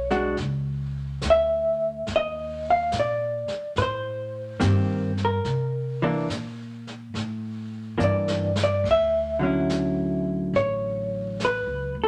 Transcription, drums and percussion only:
0.10 snare
0.37 brush sweep, snare
1.22 snare, hi-hat pedal
2.07 brush sweep, snare
2.92 snare, hi-hat pedal
3.48 snare
3.76 brush sweep, snare
4.60 snare, hi-hat pedal
5.17 snare
5.45 brush sweep, snare
6.30 snare, hi-hat pedal
6.87 snare
7.15 brush sweep, snare
8.00 hi-hat pedal
8.28 snare
8.56 snare
8.84 brush sweep, kick, snare, ride
9.69 snare, hi-hat pedal
10.55 brush sweep, snare
11.40 snare, hi-hat pedal

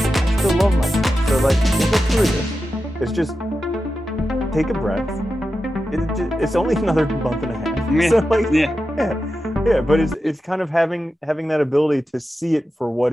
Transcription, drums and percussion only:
0.04 closed hi-hat
0.16 kick, clap, closed hi-hat
0.27 closed hi-hat
0.38 open hi-hat
0.60 kick, closed hi-hat
0.72 closed hi-hat
0.83 open hi-hat
0.94 closed hi-hat
1.05 kick, clap, closed hi-hat
1.16 closed hi-hat
1.28 clap, open hi-hat
1.39 open hi-hat
1.50 kick, snare, closed hi-hat
1.61 snare, closed hi-hat
1.72 open hi-hat
1.80 snare, closed hi-hat
1.95 kick, snare, clap, closed hi-hat
2.06 snare, closed hi-hat
2.17 open hi-hat
2.25 snare, closed hi-hat

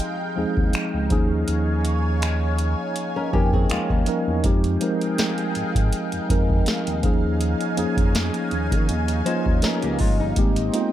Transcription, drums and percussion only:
0.00 closed hi-hat
0.57 kick
0.73 finger snap, closed hi-hat
1.10 kick, closed hi-hat
1.48 closed hi-hat
1.85 closed hi-hat
2.22 finger snap, closed hi-hat
2.58 closed hi-hat
2.96 closed hi-hat
3.33 kick
3.53 kick
3.70 finger snap, closed hi-hat
3.90 kick
4.06 closed hi-hat
4.44 kick, closed hi-hat
4.64 closed hi-hat
4.81 closed hi-hat
5.01 closed hi-hat
5.18 snare, closed hi-hat
5.38 closed hi-hat
5.55 closed hi-hat
5.75 kick, closed hi-hat
5.92 closed hi-hat
6.12 closed hi-hat
6.30 kick, closed hi-hat
6.50 kick
6.66 snare, closed hi-hat
6.87 closed hi-hat
7.03 kick, closed hi-hat
7.41 closed hi-hat
7.61 closed hi-hat
7.77 closed hi-hat
7.97 kick, closed hi-hat
8.15 snare, closed hi-hat
8.34 closed hi-hat
8.51 closed hi-hat
8.71 kick, closed hi-hat
8.89 closed hi-hat
9.08 closed hi-hat
9.26 closed hi-hat
9.46 kick
9.62 snare, closed hi-hat
9.82 closed hi-hat
9.99 kick, open hi-hat
10.36 kick, closed hi-hat
10.56 closed hi-hat
10.74 closed hi-hat

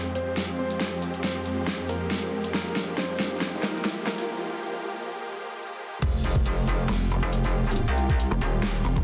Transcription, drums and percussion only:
0.15 closed hi-hat
0.37 snare, closed hi-hat
0.70 closed hi-hat
0.80 snare, closed hi-hat
1.02 closed hi-hat
1.14 closed hi-hat
1.24 snare, closed hi-hat
1.46 closed hi-hat
1.67 snare, closed hi-hat
1.89 closed hi-hat
2.11 snare, closed hi-hat
2.23 closed hi-hat
2.44 closed hi-hat
2.54 snare, closed hi-hat
2.76 snare, closed hi-hat
2.98 snare, closed hi-hat
3.20 snare, closed hi-hat
3.41 snare, closed hi-hat
3.63 snare, closed hi-hat
3.85 snare, closed hi-hat
4.07 snare
4.18 closed hi-hat
6.02 kick, closed hi-hat, crash
6.24 closed hi-hat
6.36 kick
6.46 closed hi-hat
6.67 closed hi-hat
6.89 snare, closed hi-hat
7.11 closed hi-hat
7.33 closed hi-hat
7.44 closed hi-hat
7.66 closed hi-hat
7.71 closed hi-hat
7.76 closed hi-hat
7.98 closed hi-hat
8.09 kick
8.20 closed hi-hat
8.41 closed hi-hat
8.63 snare, closed hi-hat
8.85 closed hi-hat
8.96 kick

